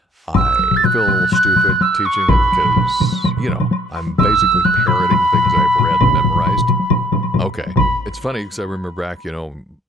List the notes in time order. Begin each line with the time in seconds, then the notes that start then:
0.35 E6, taiko, taiko low-mid, taiko high, high woodblock
0.59 taiko high
0.71 taiko low-mid, taiko high
0.76 A6
0.83 F#6, taiko low-mid, taiko high, high woodblock
1.07 taiko low-mid, taiko high, high woodblock
1.20 taiko high
1.32 F#6, taiko low-mid, taiko high, high woodblock
1.45 taiko low-mid
1.56 taiko low-mid, taiko high, high woodblock
1.68 taiko low-mid, taiko high, high woodblock
1.81 E6, taiko high, high woodblock
2.05 C#6, high woodblock
2.28 B5, taiko, taiko mid, taiko high, high woodblock
2.52 taiko high
2.65 taiko mid, taiko high
2.76 taiko mid, taiko high, high woodblock
3.00 taiko mid, taiko high, high woodblock
3.12 taiko high
3.24 taiko mid, taiko high, high woodblock
3.37 taiko mid
3.48 taiko mid, taiko high, high woodblock
3.60 taiko mid, taiko high, high woodblock
3.71 taiko high, high woodblock
3.96 high woodblock
4.07 taiko high
4.18 E6, taiko, taiko low-mid, taiko high, high woodblock
4.42 taiko high
4.54 taiko high
4.65 F#6, taiko low-mid, taiko high, high woodblock
4.77 taiko low-mid
4.87 B5, taiko low-mid, taiko high, high woodblock
5.00 taiko high
5.11 taiko low-mid, taiko high, high woodblock
5.33 taiko low-mid, taiko high, high woodblock
5.45 taiko low-mid, taiko high, high woodblock
5.56 taiko low-mid, taiko high, high woodblock
5.78 taiko low-mid, high woodblock
5.91 taiko high
6.01 taiko, taiko low-mid, taiko mid, taiko high, high woodblock
6.13 taiko low-mid, taiko mid
6.24 taiko low-mid, taiko mid, taiko high
6.35 taiko low-mid, taiko mid, taiko high
6.46 taiko low-mid, taiko mid, taiko high, high woodblock
6.58 taiko low-mid, taiko mid
6.68 taiko low-mid, taiko mid, taiko high, high woodblock
6.79 taiko high
6.90 taiko low-mid, taiko mid, taiko high, high woodblock
7.12 taiko low-mid, taiko mid, taiko high, high woodblock
7.23 taiko high, high woodblock
7.34 taiko low-mid, taiko mid, taiko high, high woodblock
7.67 taiko high
7.77 B5, taiko, taiko low-mid, taiko mid, taiko high, high woodblock